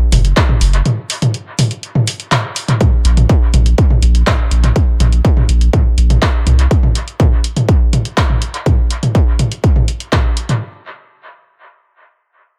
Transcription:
0.12 0.33 F#1 loud
0.12 open hi-hat loud
0.12 mid tom medium
0.25 closed hi-hat soft
0.37 kick loud
0.37 clap loud
0.37 closed hi-hat soft
0.49 mid tom loud
0.61 0.81 F#1 medium
0.61 open hi-hat loud
0.73 closed hi-hat soft
0.86 closed hi-hat soft
0.86 mid tom medium
1.10 open hi-hat loud
1.22 closed hi-hat soft
1.22 mid tom medium
1.34 closed hi-hat soft
1.59 open hi-hat loud
1.59 mid tom medium
1.71 closed hi-hat soft
1.83 closed hi-hat soft
1.95 mid tom medium
2.07 open hi-hat loud
2.20 closed hi-hat soft
2.32 clap loud
2.32 closed hi-hat soft
2.32 mid tom medium
2.56 open hi-hat loud
2.68 closed hi-hat soft
2.68 mid tom medium
2.81 kick loud
2.81 closed hi-hat soft
2.81 mid tom medium
3.05 3.25 A#1 loud
3.05 closed hi-hat medium
3.17 closed hi-hat soft
3.17 mid tom medium
3.29 kick loud
3.29 closed hi-hat soft
3.54 3.74 A#1 medium
3.54 closed hi-hat medium
3.54 mid tom medium
3.66 closed hi-hat soft
3.78 kick loud
3.78 closed hi-hat soft
3.90 mid tom medium
4.02 4.23 A#1 loud
4.02 closed hi-hat medium
4.15 closed hi-hat soft
4.27 kick loud
4.27 clap loud
4.27 closed hi-hat soft
4.27 mid tom medium
4.51 4.72 A#1 medium
4.51 closed hi-hat medium
4.64 closed hi-hat soft
4.64 mid tom medium
4.76 kick loud
4.76 closed hi-hat soft
5.00 5.21 A#1 medium
5.00 closed hi-hat medium
5.00 mid tom medium
5.12 closed hi-hat soft
5.25 kick loud
5.25 closed hi-hat soft
5.37 mid tom medium
5.49 5.69 A#1 medium
5.49 closed hi-hat medium
5.61 closed hi-hat soft
5.73 kick loud
5.73 closed hi-hat soft
5.73 mid tom medium
5.98 6.18 A#1 medium
5.98 closed hi-hat medium
6.10 closed hi-hat soft
6.10 mid tom medium
6.22 kick loud
6.22 clap loud
6.22 closed hi-hat soft
6.46 6.67 C2 medium
6.46 closed hi-hat medium
6.46 mid tom medium
6.59 closed hi-hat soft
6.71 kick loud
6.71 closed hi-hat soft
6.83 mid tom medium
6.95 closed hi-hat medium
7.08 closed hi-hat soft
7.20 kick loud
7.20 closed hi-hat soft
7.20 mid tom medium
7.44 closed hi-hat medium
7.57 closed hi-hat soft
7.57 mid tom medium
7.69 kick loud
7.69 closed hi-hat soft
7.93 closed hi-hat medium
7.93 mid tom medium
8.05 closed hi-hat soft
8.17 kick loud
8.17 clap loud
8.17 closed hi-hat soft
8.30 mid tom medium
8.42 closed hi-hat medium
8.54 closed hi-hat soft
8.66 kick loud
8.66 closed hi-hat soft
8.66 mid tom medium
8.90 closed hi-hat medium
9.03 closed hi-hat soft
9.03 mid tom medium
9.15 kick loud
9.15 closed hi-hat soft
9.39 closed hi-hat medium
9.39 mid tom medium
9.52 closed hi-hat soft
9.64 kick loud
9.64 closed hi-hat soft
9.76 mid tom medium
9.88 closed hi-hat medium
10.00 closed hi-hat soft
10.12 kick loud
10.12 clap loud
10.12 closed hi-hat soft
10.12 mid tom medium
10.37 closed hi-hat medium
10.49 closed hi-hat soft
10.49 mid tom medium

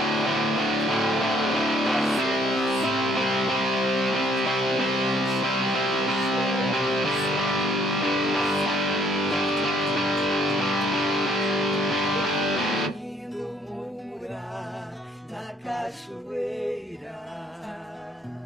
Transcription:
0.00 0.24 D2 medium
0.00 0.24 A2 medium
0.00 0.26 D3 medium
0.25 0.56 D2 loud
0.25 0.56 A2 loud
0.25 0.57 D3 loud
0.57 0.88 D2 medium
0.57 0.88 A2 medium
0.57 0.89 D3 loud
0.89 1.20 D2 medium
0.89 1.21 A2 loud
0.89 1.22 D3 loud
1.21 1.52 D2 medium
1.21 1.53 A2 medium
1.21 1.54 D3 loud
1.53 1.85 D2 loud
1.53 1.85 A2 loud
1.53 1.86 D3 loud
1.86 2.17 D2 medium
1.86 2.17 A2 medium
1.86 2.17 D3 loud
2.18 2.83 C3 medium
2.18 2.83 G3 medium
2.18 2.84 C4 loud
2.84 3.15 C3 medium
2.84 3.16 G3 medium
2.84 3.16 C4 medium
3.16 3.48 C3 medium
3.16 3.49 G3 medium
3.16 3.49 C4 medium
3.49 4.13 C3 medium
3.49 4.14 G3 loud
3.49 4.14 C4 loud
4.14 4.45 C3 medium
4.14 4.46 G3 medium
4.14 4.46 C4 medium
4.46 4.78 C3 medium
4.46 4.79 G3 medium
4.46 4.79 C4 medium
4.79 5.42 C3 loud
4.79 5.44 G3 medium
4.79 5.43 C4 loud
5.43 5.74 C3 medium
5.43 5.75 G3 medium
5.43 5.75 C4 medium
5.75 6.06 C3 medium
5.75 6.08 G3 medium
5.75 6.08 C4 medium
6.07 6.71 C3 medium
6.07 6.72 G3 medium
6.07 6.72 C4 medium
6.72 7.03 C3 medium
6.72 7.05 G3 medium
6.72 7.03 C4 medium
7.05 7.37 G2 medium
7.05 7.37 D3 medium
7.05 7.38 G3 loud
7.38 8.01 G2 medium
7.38 8.02 D3 medium
7.38 8.03 G3 loud
8.02 8.34 G2 medium
8.02 8.34 D3 medium
8.02 8.35 G3 medium
8.35 8.65 G2 medium
8.35 8.66 D3 medium
8.35 8.66 G3 medium
8.66 9.30 G2 medium
8.66 9.31 D3 medium
8.66 9.31 G3 loud
9.31 9.63 G2 medium
9.31 9.63 D3 medium
9.31 9.64 G3 medium
9.64 9.95 G2 medium
9.64 9.95 D3 medium
9.64 9.96 G3 medium
9.96 10.59 G2 medium
9.96 10.60 D3 medium
9.96 10.61 G3 loud
10.60 10.92 G2 medium
10.60 10.92 D3 medium
10.60 10.93 G3 medium
10.93 11.25 G2 medium
10.93 11.26 D3 medium
10.93 11.27 G3 medium
11.26 11.89 G2 medium
11.26 11.90 D3 medium
11.26 11.91 G3 medium
11.91 12.22 G2 medium
11.91 12.23 D3 medium
11.91 12.24 G3 medium
12.23 12.55 G2 medium
12.23 12.55 D3 medium
12.23 12.55 G3 medium
12.56 12.83 D2 medium
12.56 12.83 A2 medium
12.56 12.83 D3 medium

